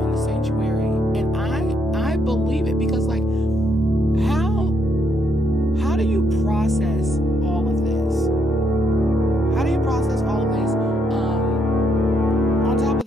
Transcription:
Already playing: synth drone D2 A2, analog synth pad A3 D4 F#4
2.81 analog synth pad D3
3.70 analog synth pad A#4
3.98 analog synth pad C#4

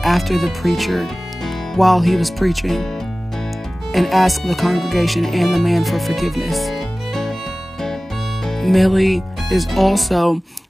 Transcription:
Already playing: upright bass E1, steel-string acoustic guitar G#2
0.00 fiddle D5
0.14 steel-string acoustic guitar F#2, fiddle E5
0.31 fiddle C#5
0.46 upright bass E1, steel-string acoustic guitar E2, fiddle B4
0.63 fiddle A4
0.77 steel-string acoustic guitar E3 G#3 B3 E4, fiddle G#4
0.93 steel-string acoustic guitar B3 E4, fiddle F#4
1.09 upright bass B1, steel-string acoustic guitar B2, fiddle G#4
1.41 steel-string acoustic guitar E3 G#3 B3 E4
1.74 upright bass A1, steel-string acoustic guitar A2
2.06 steel-string acoustic guitar E3 A3 C#4 E4
2.22 steel-string acoustic guitar C#4 E4
2.36 upright bass E1, steel-string acoustic guitar E2
2.68 steel-string acoustic guitar E3 A3 C#4 E4
3.00 upright bass A1, steel-string acoustic guitar A2
3.32 steel-string acoustic guitar E3 A3 C#4 E4
3.64 upright bass B1, steel-string acoustic guitar E2
3.80 fiddle A4
3.94 upright bass C#2, steel-string acoustic guitar E3 A3 C#4 E4, fiddle C#5
4.12 fiddle E5
4.26 upright bass D2, steel-string acoustic guitar D3, fiddle F#5
4.58 steel-string acoustic guitar D3 A3 D4 F#4, fiddle E5
4.75 steel-string acoustic guitar D4 F#4, fiddle C#5
4.90 upright bass A1, steel-string acoustic guitar A2, fiddle D5
5.07 fiddle F#4
5.23 steel-string acoustic guitar D3 A3 D4 F#4, fiddle A4
5.39 fiddle D5
5.54 upright bass A1, steel-string acoustic guitar A2, fiddle C#5
5.70 fiddle A4
5.85 steel-string acoustic guitar E3 A3 C#4 E4, fiddle G#4
6.01 fiddle B4
6.18 upright bass E1, steel-string acoustic guitar E2, fiddle C#5
6.33 fiddle B4
6.49 steel-string acoustic guitar E3 A3 C#4 E4, fiddle A4
6.65 fiddle G#4
6.81 upright bass A1, steel-string acoustic guitar A2, fiddle A4
6.98 fiddle B4
7.13 steel-string acoustic guitar E3 A3 C#4 E4, fiddle C#5
7.30 steel-string acoustic guitar C#4 E4, fiddle C#5
7.46 upright bass E1, steel-string acoustic guitar E2
7.78 steel-string acoustic guitar E3 A3 C#4 E4
7.94 steel-string acoustic guitar C#4 E4
8.10 upright bass A1, steel-string acoustic guitar A2, fiddle C#5
8.42 steel-string acoustic guitar E3 A3 C#4 E4, fiddle A4
8.74 upright bass E1, steel-string acoustic guitar G#2
9.06 steel-string acoustic guitar F#2
9.37 upright bass E1, steel-string acoustic guitar E2, fiddle G#5
9.68 steel-string acoustic guitar E3 G#3 B3 E4, fiddle E5
10.01 upright bass B1, steel-string acoustic guitar B2

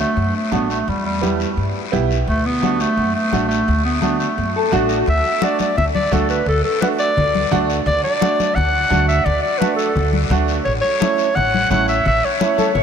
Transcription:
0.00 clarinet A3
0.17 upright bass F#2, high conga, long guiro
0.36 clarinet A3
0.51 upright bass A1, upright piano A3 D4 F#4, clarinet B3, high conga, short guiro
0.70 clarinet A3, short guiro
0.88 upright bass E2, clarinet G3, high conga, long guiro
1.06 clarinet G3
1.21 upright piano B3 E4 G4, high conga, short guiro
1.40 short guiro
1.57 upright bass G2, high conga, long guiro
1.92 upright bass B1, upright piano B3 E4 G4, high conga, short guiro
2.11 short guiro
2.28 upright bass D2, clarinet A3, high conga, long guiro
2.46 clarinet B3
2.62 upright piano A3 D4 F#4, high conga, short guiro
2.80 clarinet A3, short guiro
2.97 upright bass F#2, high conga, long guiro
3.15 clarinet A3
3.32 upright bass A1, upright piano A3 D4 F#4, high conga, short guiro
3.48 clarinet A3, short guiro
3.67 upright bass D2, high conga, long guiro
3.85 clarinet B3
4.01 upright piano A3 D4 F#4, clarinet B3, high conga, short guiro
4.19 clarinet A3, short guiro
4.38 upright bass F#2, high conga, long guiro
4.56 clean electric guitar A4
4.72 upright bass A1, upright piano A3 D4 F#4, clean electric guitar F#4, high conga, short guiro
4.89 short guiro
5.06 upright bass D2, clarinet E5, long guiro
5.25 high conga
5.42 upright piano A3 D4 F#4, clarinet D5, high conga, short guiro
5.59 clarinet D5, high conga, short guiro
5.76 upright bass D2, clarinet E5, high conga, low conga, long guiro
5.95 clarinet D5, high conga
6.11 upright bass D2, upright piano A3 D4 F#4, clarinet A4, high conga, low conga, short guiro
6.29 clarinet B4, short guiro
6.46 upright bass D2, clarinet A4, long guiro
6.64 clarinet A4, high conga
6.81 upright piano A3 D4 F#4, clarinet B4, high conga, short guiro
6.98 clarinet D5, short guiro
7.16 upright bass D2, high conga, low conga, long guiro
7.35 high conga
7.51 upright bass D2, upright piano A3 D4 F#4, high conga, low conga, short guiro
7.70 short guiro
7.86 upright bass D2, clarinet D5, low conga, long guiro
8.04 clarinet D5, high conga
8.21 upright piano A3 D4 F#4, high conga, short guiro
8.40 high conga, short guiro
8.55 upright bass D2, clarinet F#5, high conga, low conga, long guiro
8.90 upright bass D2, upright piano A3 D4 F#4, high conga, short guiro
9.08 clarinet E5, short guiro
9.25 upright bass D2, clarinet D5, low conga, long guiro
9.42 clarinet D5, high conga
9.58 upright piano A3 D4 F#4, clarinet B4, high conga, short guiro
9.76 clarinet A4, short guiro
9.96 upright bass D2, high conga, low conga, long guiro
10.13 high conga
10.30 upright bass D2, upright piano A3 D4 F#4, high conga, low conga, short guiro
10.48 short guiro
10.65 upright bass A1, clarinet C#5, long guiro
10.81 clarinet C#5, high conga
11.00 upright piano A3 C#4 E4, high conga, short guiro
11.18 short guiro
11.35 upright bass A1, clarinet F#5, high conga, low conga, long guiro
11.54 high conga
11.70 upright bass A1, upright piano A3 C#4 E4, clarinet F#5, high conga, low conga, short guiro
11.88 clarinet E5, short guiro
12.05 upright bass A1, clarinet E5, low conga, long guiro
12.24 clarinet C#5, high conga
12.40 upright piano A3 C#4 E4, high conga, short guiro
12.58 clean electric guitar A4, high conga, short guiro
12.75 upright bass A1, clean electric guitar C#5, high conga, low conga, long guiro

